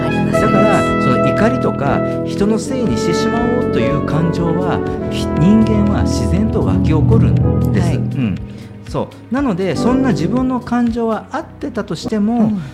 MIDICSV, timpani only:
0, 0, Header, 1, 2, 480
1, 0, Start_track
1, 0, Tempo, 768246
1, 199, Time_signature, 3, 2, 24, 8
1, 2118, Tempo, 803213
1, 4518, Tempo, 773196
1, 7422, End_track
2, 0, Start_track
2, 0, Title_t, "Timpani"
2, 0, Program_c, 0, 47
2, 3069, Note_on_c, 0, 40, 30
2, 3108, Note_off_c, 0, 40, 0
2, 3115, Note_on_c, 0, 40, 29
2, 3157, Note_off_c, 0, 40, 0
2, 3164, Note_on_c, 0, 40, 32
2, 3202, Note_off_c, 0, 40, 0
2, 3209, Note_on_c, 0, 40, 33
2, 3252, Note_off_c, 0, 40, 0
2, 3258, Note_on_c, 0, 40, 33
2, 3293, Note_off_c, 0, 40, 0
2, 3300, Note_on_c, 0, 40, 33
2, 3344, Note_off_c, 0, 40, 0
2, 3351, Note_on_c, 0, 40, 35
2, 3391, Note_off_c, 0, 40, 0
2, 3398, Note_on_c, 0, 40, 39
2, 3436, Note_off_c, 0, 40, 0
2, 3443, Note_on_c, 0, 40, 39
2, 3484, Note_off_c, 0, 40, 0
2, 3494, Note_on_c, 0, 40, 40
2, 3529, Note_off_c, 0, 40, 0
2, 3536, Note_on_c, 0, 40, 40
2, 3578, Note_off_c, 0, 40, 0
2, 3586, Note_on_c, 0, 40, 41
2, 3623, Note_off_c, 0, 40, 0
2, 3630, Note_on_c, 0, 40, 42
2, 3668, Note_off_c, 0, 40, 0
2, 3675, Note_on_c, 0, 40, 44
2, 3717, Note_off_c, 0, 40, 0
2, 3723, Note_on_c, 0, 40, 45
2, 3764, Note_off_c, 0, 40, 0
2, 3770, Note_on_c, 0, 40, 48
2, 3806, Note_off_c, 0, 40, 0
2, 3813, Note_on_c, 0, 40, 50
2, 3850, Note_off_c, 0, 40, 0
2, 3858, Note_on_c, 0, 40, 50
2, 3897, Note_off_c, 0, 40, 0
2, 3905, Note_on_c, 0, 40, 52
2, 3943, Note_off_c, 0, 40, 0
2, 3950, Note_on_c, 0, 40, 54
2, 3990, Note_off_c, 0, 40, 0
2, 3997, Note_on_c, 0, 40, 56
2, 4036, Note_off_c, 0, 40, 0
2, 4043, Note_on_c, 0, 40, 61
2, 4082, Note_off_c, 0, 40, 0
2, 4089, Note_on_c, 0, 40, 62
2, 4126, Note_off_c, 0, 40, 0
2, 4133, Note_on_c, 0, 40, 63
2, 4175, Note_off_c, 0, 40, 0
2, 4182, Note_on_c, 0, 40, 68
2, 4223, Note_off_c, 0, 40, 0
2, 4230, Note_on_c, 0, 40, 68
2, 4272, Note_off_c, 0, 40, 0
2, 4279, Note_on_c, 0, 40, 71
2, 4321, Note_off_c, 0, 40, 0
2, 4328, Note_on_c, 0, 40, 74
2, 4362, Note_off_c, 0, 40, 0
2, 4369, Note_on_c, 0, 40, 73
2, 4409, Note_off_c, 0, 40, 0
2, 4416, Note_on_c, 0, 40, 80
2, 4456, Note_off_c, 0, 40, 0
2, 4463, Note_on_c, 0, 40, 81
2, 4506, Note_off_c, 0, 40, 0
2, 4519, Note_on_c, 0, 40, 75
2, 5222, Note_off_c, 0, 40, 0
2, 7422, End_track
0, 0, End_of_file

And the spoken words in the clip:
ありますだからその怒りとか人のせいにしてしまおうという感情はひ人間は自然と湧き起こるんです、うんはい。うん。そう。なのでそんな自分の感情はあってたとしても、うん。